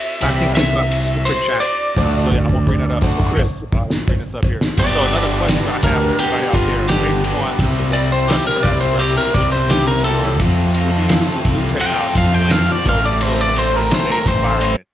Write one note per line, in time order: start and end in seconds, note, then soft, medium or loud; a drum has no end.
0.00 0.54 E5 medium
0.21 1.28 C2 medium
0.21 0.50 C3 medium
0.21 0.50 E3 medium
0.21 0.50 G3 medium
0.21 0.50 C4 loud
0.21 0.51 E4 medium
0.21 0.51 G4 loud
0.21 ride medium
0.21 cowbell medium
0.55 1.29 E5 loud
0.55 snare loud
0.55 ride medium
0.55 cowbell medium
0.91 ride medium
1.25 1.60 C5 medium
1.25 ride medium
1.25 cowbell medium
1.60 2.98 D5 medium
1.60 ride medium
1.60 cowbell medium
1.97 3.02 D2 loud
1.97 2.26 D3 medium
1.97 2.26 A3 loud
1.97 2.26 D4 loud
1.97 2.27 F#4 loud
1.97 kick medium
1.97 cowbell medium
2.32 kick medium
2.49 kick medium
2.67 kick medium
2.67 cowbell medium
3.02 3.31 D3 medium
3.02 3.31 A3 loud
3.02 3.31 D4 loud
3.02 3.32 F#4 loud
3.02 kick medium
3.02 cowbell medium
3.20 kick medium
3.37 kick medium
3.37 cowbell medium
3.72 kick medium
3.90 snare medium
4.08 kick loud
4.08 cowbell medium
4.43 kick loud
4.43 cowbell medium
4.61 snare medium
4.77 5.57 G1 loud
4.77 5.48 G2 medium
4.77 5.12 D3 medium
4.77 5.14 G3 medium
4.77 5.14 B3 medium
4.77 5.14 D4 loud
4.77 5.30 G4 loud
4.77 5.81 D5 medium
4.77 kick loud
4.77 crash loud
5.13 5.48 D3 medium
5.13 5.33 G3 medium
5.13 5.32 B3 medium
5.13 5.30 D4 medium
5.13 ride medium
5.30 5.50 G3 medium
5.30 5.50 B3 medium
5.30 5.50 D4 medium
5.30 5.49 G4 medium
5.48 6.19 G2 medium
5.48 5.81 D3 medium
5.48 5.83 G3 medium
5.48 5.83 B3 medium
5.48 5.84 D4 medium
5.48 5.65 G4 loud
5.48 snare loud
5.48 ride loud
5.66 6.38 G3 medium
5.66 6.37 B3 medium
5.66 6.36 D4 medium
5.66 6.36 G4 medium
5.82 6.10 D2 medium
5.82 6.52 D3 medium
5.82 6.38 G3 medium
5.82 6.36 B3 medium
5.82 6.34 D4 medium
5.82 6.18 A#4 medium
5.82 kick medium
5.82 ride medium
6.19 6.54 G4 medium
6.19 ride loud
6.35 6.54 G3 medium
6.35 6.53 B3 medium
6.35 6.54 D4 medium
6.35 6.55 G4 medium
6.53 7.33 G1 medium
6.53 6.89 D3 medium
6.53 6.73 G3 medium
6.53 6.71 B3 medium
6.53 6.70 D4 medium
6.53 6.88 F4 medium
6.53 6.72 G4 medium
6.53 kick medium
6.53 ride medium
6.71 6.90 G3 medium
6.71 6.89 B3 medium
6.71 6.90 D4 medium
6.71 muted overdriven electric guitar stroke soft
6.89 7.42 G2 medium
6.89 7.23 D3 medium
6.89 7.08 G3 loud
6.89 7.07 B3 medium
6.89 7.06 D4 loud
6.89 7.23 G4 loud
6.89 7.07 G4 medium
6.89 snare loud
6.89 ride medium
7.07 7.24 G3 medium
7.07 7.25 B3 medium
7.07 7.25 D4 medium
7.07 muted overdriven electric guitar stroke medium
7.24 7.57 D3 medium
7.24 7.44 G3 medium
7.24 7.41 B3 medium
7.24 7.40 D4 medium
7.24 7.42 G4 medium
7.24 ride medium
7.41 7.59 G3 medium
7.41 7.58 B3 medium
7.41 7.57 D4 medium
7.41 7.61 G4 medium
7.58 8.38 C2 medium
7.58 7.92 C3 medium
7.58 7.94 G3 loud
7.58 7.95 C4 loud
7.58 7.94 E4 loud
7.58 8.10 G4 loud
7.58 kick loud
7.58 ride medium
7.93 8.27 C3 medium
7.93 8.13 G3 medium
7.93 8.12 C4 medium
7.93 8.10 E4 medium
7.93 8.11 D5 medium
7.93 ride medium
8.11 8.29 G3 medium
8.11 8.30 C4 medium
8.11 8.29 E4 medium
8.11 8.30 G4 medium
8.11 8.29 C5 medium
8.28 8.64 C3 medium
8.28 8.65 G3 loud
8.28 8.66 C4 medium
8.28 8.66 E4 loud
8.28 8.46 G4 medium
8.28 8.45 G4 loud
8.28 snare loud
8.28 ride medium
8.46 9.17 C4 medium
8.46 9.15 E4 medium
8.46 9.14 G4 medium
8.46 8.64 A#4 medium
8.63 9.17 C2 medium
8.63 9.34 C3 medium
8.63 9.18 G3 medium
8.63 9.18 C4 medium
8.63 8.80 D5 medium
8.63 kick medium
8.63 ride medium
8.67 9.16 E4 medium
8.80 8.98 C5 medium
8.99 9.16 G4 medium
8.99 ride medium
9.15 9.37 C4 medium
9.15 9.36 E4 medium
9.15 9.35 G4 medium
9.15 9.34 A#4 medium
9.19 9.35 G3 medium
9.34 10.39 C2 medium
9.34 9.69 C3 medium
9.34 9.53 G3 medium
9.34 9.53 C4 medium
9.34 9.51 E4 medium
9.34 9.50 G4 medium
9.34 9.51 D5 medium
9.34 kick medium
9.34 ride medium
9.51 9.70 G3 medium
9.51 9.72 C4 medium
9.51 9.71 E4 medium
9.51 9.69 C5 medium
9.51 muted overdriven electric guitar stroke soft
9.70 10.05 C3 loud
9.70 9.90 G3 loud
9.70 9.89 C4 loud
9.70 9.88 E4 loud
9.70 9.85 G4 loud
9.70 9.87 G4 medium
9.70 snare loud
9.70 ride medium
9.86 10.07 C4 medium
9.86 10.07 E4 medium
9.86 10.04 A#4 medium
9.86 muted overdriven electric guitar stroke medium
9.91 10.05 G3 medium
10.04 10.39 C3 medium
10.04 10.25 G3 medium
10.04 10.22 C4 medium
10.04 10.19 G4 medium
10.04 10.39 A4 medium
10.04 ride medium
10.08 10.24 C4 medium
10.08 10.22 E4 medium
10.20 10.39 E4 medium
10.20 10.37 G4 medium
10.20 snare soft
10.25 10.40 G3 medium
10.25 10.42 C4 medium
10.39 11.19 F2 loud
10.39 10.76 F3 medium
10.39 10.78 A3 loud
10.39 10.79 C4 medium
10.39 10.91 F4 loud
10.39 10.91 A4 loud
10.39 kick loud
10.39 ride medium
10.44 10.78 F4 loud
10.74 11.10 F3 medium
10.74 ride medium
10.78 10.96 A3 medium
10.78 10.95 C4 medium
10.78 10.93 F4 medium
10.91 11.12 C4 medium
10.91 11.12 F4 medium
10.91 11.11 A4 medium
10.96 11.12 A3 medium
11.09 11.45 F3 medium
11.09 11.46 A3 medium
11.09 11.48 C4 medium
11.09 11.48 F4 loud
11.09 11.27 A4 loud
11.09 snare loud
11.09 ride medium
11.27 11.98 C4 medium
11.27 11.97 F4 medium
11.27 11.95 A4 medium
11.45 11.71 C2 medium
11.45 12.15 F3 medium
11.45 12.00 A3 medium
11.45 11.98 C4 medium
11.45 11.97 F4 medium
11.45 kick medium
11.45 ride medium
11.80 12.15 G5 loud
11.80 ride loud
11.97 12.16 C4 medium
11.97 12.17 F4 medium
11.97 12.15 A4 medium
12.01 12.16 A3 medium
12.15 12.68 F2 medium
12.15 12.50 F3 medium
12.15 12.34 A3 medium
12.15 12.33 C4 medium
12.15 12.33 F4 medium
12.15 12.31 A4 medium
12.15 12.34 F5 medium
12.15 kick medium
12.15 ride medium
12.32 12.50 A3 medium
12.32 12.52 C4 medium
12.32 12.53 F4 medium
12.32 12.52 G5 medium
12.32 muted overdriven electric guitar stroke soft
12.50 12.84 F3 loud
12.50 12.68 A3 loud
12.50 12.68 C4 loud
12.50 12.66 F4 loud
12.50 12.67 A4 loud
12.50 12.72 F5 medium
12.50 snare loud
12.50 ride medium
12.67 12.84 A3 medium
12.67 12.84 C4 medium
12.67 12.83 F4 medium
12.67 muted overdriven electric guitar stroke medium
12.72 12.87 D5 medium
12.84 13.91 A1 loud
12.84 13.18 A2 medium
12.84 13.19 E3 medium
12.84 13.03 A3 medium
12.84 13.02 C4 loud
12.84 13.01 E4 loud
12.84 13.02 A4 loud
12.84 kick loud
12.84 ride medium
12.89 13.04 F5 medium
13.02 13.19 A3 medium
13.02 13.20 C4 medium
13.02 13.21 E4 medium
13.02 13.21 A4 medium
13.02 13.23 D5 medium
13.19 13.89 A2 medium
13.19 13.53 E3 loud
13.19 13.55 A3 medium
13.19 13.55 C4 medium
13.19 13.56 E4 loud
13.19 13.72 A4 loud
13.19 13.41 C5 medium
13.19 ride medium
13.41 13.57 D5 medium
13.54 13.89 E3 medium
13.54 13.74 A3 medium
13.54 13.74 C4 medium
13.54 13.73 E4 medium
13.54 ride medium
13.59 13.76 C5 medium
13.73 13.91 A3 medium
13.73 13.91 C4 medium
13.73 13.91 E4 medium
13.73 13.92 A4 medium
13.73 13.94 A#4 medium
13.90 14.61 A2 medium
13.90 14.24 E3 medium
13.90 14.25 A3 medium
13.90 14.25 C4 medium
13.90 14.26 E4 medium
13.90 14.08 A4 loud
13.90 14.09 C5 medium
13.90 snare loud
13.90 ride medium
14.09 14.78 C4 medium
14.09 14.78 E4 medium
14.09 14.77 A4 medium
14.09 14.27 A#4 medium
14.25 14.78 A1 medium
14.25 14.78 E3 medium
14.25 14.78 A3 medium
14.25 14.78 C4 medium
14.25 14.77 E4 medium
14.25 14.78 C5 medium
14.25 kick medium
14.25 ride medium
14.61 ride loud